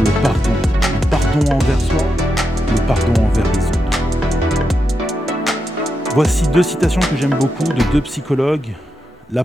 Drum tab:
CC |--------------------------------|x-------------------------------|--------------------------------|--------------------------------|
HH |x---x---x---x---x---x---x---xx--|x---x---x---x---x---x---x---xx--|x---x---x---x---x---x---x---xx--|x---x---x---x---x---x---x---xx--|
CP |----------------x-----x---------|----------------x---------------|----------------x---------------|----------------x---------------|
SD |----r-----------------r-------r-|--------------------------------|----------------------r-------r-|--------------------------------|
BD |------o-----o-------o-------o---|o-------------------------------|o-----------o-------------------|o-------------------------------|

CC |--------------------------------|--------------------------------|
HH |x---x---x---x---x---x---x---xx--|--------------------------------|
CP |----------------x---------------|x-------------------------------|
SD |----------------------r-------r-|o-------------------------------|
BD |o-----------o-------------------|--------------------------------|